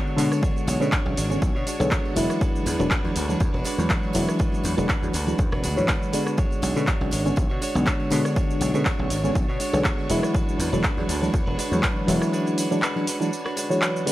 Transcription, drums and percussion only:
0.07 tambourine
0.18 open hi-hat, tambourine, shaker
0.32 cross-stick, tambourine, shaker
0.43 kick, tambourine, shaker
0.56 tambourine, shaker
0.67 open hi-hat, tambourine, shaker
0.82 tambourine, shaker
0.92 kick, clap, tambourine, shaker
1.06 tambourine
1.17 open hi-hat, tambourine, shaker
1.30 tambourine, shaker
1.42 kick, tambourine, shaker
1.56 tambourine
1.67 open hi-hat, tambourine, shaker
1.80 tambourine, shaker
1.91 kick, clap, tambourine, shaker
2.05 tambourine
2.16 open hi-hat, tambourine, shaker
2.30 cross-stick, tambourine, shaker
2.41 kick, tambourine, shaker
2.55 tambourine, shaker
2.66 open hi-hat, tambourine, shaker
2.79 tambourine, shaker
2.91 kick, clap, tambourine, shaker
3.04 tambourine
3.16 open hi-hat, tambourine, shaker
3.29 tambourine, shaker
3.40 kick, tambourine, shaker
3.54 tambourine
3.64 open hi-hat, tambourine, shaker
3.78 tambourine, shaker
3.89 kick, clap, tambourine, shaker
4.03 tambourine
4.13 open hi-hat, tambourine, shaker
4.27 cross-stick, tambourine, shaker
4.39 kick, tambourine, shaker
4.52 tambourine, shaker
4.63 open hi-hat, tambourine, shaker
4.78 tambourine, shaker
4.89 kick, clap, tambourine, shaker
5.03 tambourine, shaker
5.13 open hi-hat, tambourine, shaker
5.27 tambourine, shaker
5.38 kick, tambourine, shaker
5.52 cross-stick, tambourine
5.64 open hi-hat, tambourine, shaker
5.77 tambourine, shaker
5.88 kick, clap, tambourine, shaker
6.02 tambourine, shaker
6.13 open hi-hat, tambourine, shaker
6.26 cross-stick, tambourine, shaker
6.37 kick, tambourine, shaker
6.50 tambourine, shaker
6.62 open hi-hat, tambourine, shaker
6.75 tambourine, shaker
6.87 kick, clap, tambourine, shaker
7.01 tambourine
7.11 open hi-hat, tambourine, shaker
7.25 tambourine, shaker
7.36 kick, tambourine, shaker
7.50 tambourine
7.62 open hi-hat, tambourine, shaker
7.76 shaker
7.86 kick, clap, tambourine, shaker
7.99 tambourine
8.10 open hi-hat, tambourine, shaker
8.25 cross-stick, tambourine, shaker
8.36 kick, tambourine, shaker
8.50 tambourine, shaker
8.61 open hi-hat, tambourine, shaker
8.74 tambourine, shaker
8.85 kick, clap, tambourine, shaker
8.98 tambourine
9.10 open hi-hat, tambourine, shaker
9.24 tambourine, shaker
9.35 kick, tambourine, shaker
9.49 tambourine
9.60 open hi-hat, tambourine, shaker
9.74 tambourine, shaker
9.84 kick, clap, tambourine, shaker
9.98 tambourine
10.10 open hi-hat, tambourine, shaker
10.23 cross-stick, tambourine, shaker
10.35 kick, tambourine, shaker
10.48 tambourine, shaker
10.60 open hi-hat, tambourine, shaker
10.73 tambourine, shaker
10.84 kick, clap, tambourine, shaker
10.98 tambourine
11.09 open hi-hat, tambourine, shaker
11.23 tambourine, shaker
11.34 kick, tambourine, shaker
11.48 tambourine
11.59 open hi-hat, tambourine, shaker
11.72 tambourine, shaker
11.83 kick, clap, tambourine, shaker
11.96 tambourine
12.08 open hi-hat, tambourine, shaker
12.22 cross-stick, tambourine, shaker
12.33 tambourine, shaker
12.46 tambourine, shaker
12.58 open hi-hat, tambourine, shaker
12.72 tambourine, shaker
12.82 clap, tambourine, shaker
12.97 tambourine
13.07 open hi-hat, tambourine, shaker
13.22 tambourine, shaker
13.33 tambourine, shaker
13.46 cross-stick, tambourine
13.57 open hi-hat, tambourine, shaker
13.71 tambourine, shaker
13.82 clap, tambourine, shaker
13.96 tambourine, shaker
14.07 open hi-hat, tambourine, shaker

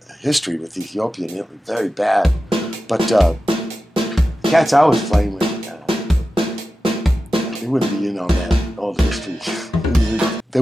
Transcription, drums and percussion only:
0.32 closed hi-hat
0.80 closed hi-hat
1.28 closed hi-hat
1.76 closed hi-hat
2.25 kick, closed hi-hat
2.52 snare, closed hi-hat
2.73 closed hi-hat
2.99 snare, closed hi-hat
3.20 kick, closed hi-hat
3.48 snare, closed hi-hat
3.70 closed hi-hat
3.96 snare, closed hi-hat
4.17 kick, closed hi-hat
4.44 snare, closed hi-hat
4.66 closed hi-hat
4.92 snare, closed hi-hat
5.13 kick, closed hi-hat
5.40 snare, closed hi-hat
5.63 closed hi-hat
5.88 snare, closed hi-hat
6.10 kick, closed hi-hat
6.37 snare, closed hi-hat
6.58 closed hi-hat
6.85 snare, closed hi-hat
7.06 kick, closed hi-hat
7.33 snare, closed hi-hat
7.55 closed hi-hat
7.81 snare, closed hi-hat
8.29 kick, snare, crash
8.51 kick, snare
8.99 kick, snare, crash
9.47 snare
9.73 mid tom
9.84 floor tom
9.95 kick, crash
10.20 snare, clap, closed hi-hat

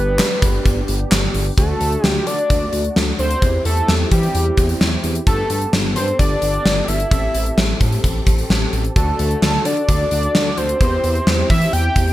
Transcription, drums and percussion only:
0.19 snare, clap, closed hi-hat
0.42 kick, closed hi-hat
0.65 kick, closed hi-hat
0.88 closed hi-hat
1.12 snare, clap, closed hi-hat
1.34 open hi-hat
1.58 kick, closed hi-hat
1.81 closed hi-hat
1.92 closed hi-hat
2.04 snare
2.27 closed hi-hat
2.38 closed hi-hat
2.50 kick, closed hi-hat
2.73 closed hi-hat
2.84 closed hi-hat
2.96 snare
3.19 closed hi-hat
3.31 closed hi-hat
3.42 kick, closed hi-hat
3.65 closed hi-hat
3.77 closed hi-hat
3.88 snare
4.11 kick, closed hi-hat
4.23 closed hi-hat
4.35 closed hi-hat
4.57 kick, closed hi-hat
4.69 closed hi-hat
4.81 snare
5.04 closed hi-hat
5.15 closed hi-hat
5.27 kick, closed hi-hat
5.50 closed hi-hat
5.61 closed hi-hat
5.73 snare
5.96 closed hi-hat
6.08 closed hi-hat
6.19 kick, closed hi-hat
6.42 closed hi-hat
6.54 closed hi-hat
6.66 snare
6.88 closed hi-hat
7.00 closed hi-hat
7.11 kick, closed hi-hat
7.34 closed hi-hat
7.46 closed hi-hat
7.58 snare
7.81 kick, closed hi-hat
7.92 closed hi-hat
8.04 kick, closed hi-hat
8.27 kick, closed hi-hat
8.38 closed hi-hat
8.50 snare
8.73 closed hi-hat
8.84 closed hi-hat
8.96 kick, closed hi-hat
9.19 closed hi-hat
9.31 closed hi-hat
9.42 snare
9.65 closed hi-hat
9.77 closed hi-hat
9.89 kick, closed hi-hat
10.11 closed hi-hat
10.23 closed hi-hat
10.35 snare
10.58 closed hi-hat
10.69 closed hi-hat
10.81 kick, closed hi-hat
11.04 closed hi-hat
11.15 closed hi-hat
11.27 snare
11.50 kick, open hi-hat
11.62 closed hi-hat
11.73 closed hi-hat
11.96 kick, closed hi-hat
12.07 closed hi-hat

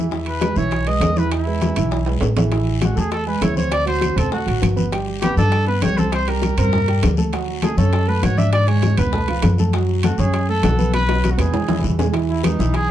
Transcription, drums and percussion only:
0.11 high bongo, high conga, long guiro
0.26 high bongo, high conga, high timbale
0.41 high bongo, high conga, high timbale, low timbale, short guiro
0.56 high bongo, high conga, short guiro
0.71 high bongo, high conga, high timbale, long guiro
0.87 high bongo, high conga, high timbale
1.01 high bongo, low bongo, high conga, high timbale, low timbale, short guiro
1.16 high conga, short guiro
1.31 high bongo, high conga, high timbale, long guiro
1.47 high bongo, high conga
1.61 high bongo, high conga, high timbale, low timbale, short guiro
1.76 high bongo, high timbale, short guiro
1.91 high bongo, high conga, high timbale, long guiro
2.06 high bongo, high conga, high timbale
2.21 high bongo, low bongo, high conga, low timbale, short guiro
2.37 high conga, low timbale, short guiro
2.52 high bongo, high conga, high timbale, long guiro
2.67 high bongo, high conga
2.82 high bongo, high conga, high timbale, short guiro
2.97 high conga, short guiro
3.11 high bongo, high conga, high timbale, long guiro
3.27 high bongo, high conga
3.42 high bongo, low bongo, high conga, high timbale, low timbale, short guiro
3.57 high bongo, high conga, short guiro
3.72 high bongo, high conga, high timbale, long guiro
3.87 high bongo, high conga, high timbale
4.01 high bongo, high conga, high timbale, short guiro
4.18 low conga, high timbale, short guiro
4.32 high bongo, high conga, long guiro
4.47 high bongo, high conga, high timbale
4.62 high bongo, low bongo, high conga, high timbale, short guiro
4.77 high bongo, high conga, short guiro
4.92 high bongo, high conga, high timbale, long guiro
5.07 high bongo, high conga
5.22 high bongo, high conga, high timbale, short guiro
5.37 high conga, short guiro
5.52 high bongo, high conga, high timbale, long guiro
5.67 high bongo, high conga
5.82 high bongo, low bongo, high conga, high timbale, low timbale, short guiro
5.98 high bongo, high conga, short guiro
6.12 high bongo, high conga, high timbale, long guiro
6.28 high bongo, high conga, high timbale
6.42 high bongo, high conga, high timbale, short guiro
6.58 low conga, high timbale, short guiro
6.73 high bongo, high conga, low conga, long guiro
6.88 high bongo, high conga, high timbale
7.02 high bongo, low bongo, high conga, high timbale, low timbale, short guiro
7.17 high bongo, high conga, short guiro
7.33 high bongo, high timbale, long guiro
7.48 high bongo, high conga
7.62 high bongo, high conga, high timbale, short guiro
7.78 high conga, short guiro
7.93 high bongo, high timbale, long guiro
8.08 high bongo, high conga
8.22 high bongo, low bongo, high conga, high timbale, short guiro
8.37 high bongo, high conga, short guiro
8.53 high bongo, high timbale, long guiro
8.67 high bongo, high timbale
8.82 high bongo, high conga, high timbale, short guiro
8.97 low conga, high timbale, short guiro
9.13 high bongo, high conga, low conga, long guiro
9.28 high bongo, high conga, high timbale
9.42 high bongo, low bongo, high conga, high timbale, low timbale, short guiro
9.58 high bongo, high conga, short guiro
9.73 high bongo, high conga, high timbale, long guiro
9.89 high bongo, high conga
10.03 high bongo, high conga, high timbale, short guiro
10.18 high conga, short guiro
10.33 high bongo, high conga, high timbale, long guiro
10.49 high bongo, high conga
10.63 high bongo, low bongo, high conga, high timbale, low timbale, short guiro
10.79 high bongo, high conga, short guiro
10.93 high bongo, high timbale, long guiro
11.09 high bongo, high conga, high timbale
11.24 high bongo, high conga, high timbale, short guiro
11.39 high bongo, low conga, high timbale, short guiro
11.54 low bongo, high conga, low conga, high timbale, long guiro
11.69 low bongo, high conga, high timbale
11.79 low conga
11.84 short guiro
11.89 low conga
11.99 low bongo, low conga, low timbale, short guiro
12.14 high bongo, high conga, high timbale, long guiro
12.29 high bongo, high conga
12.44 high bongo, high conga, high timbale, short guiro
12.60 high conga, short guiro
12.74 high bongo, high conga, high timbale, long guiro

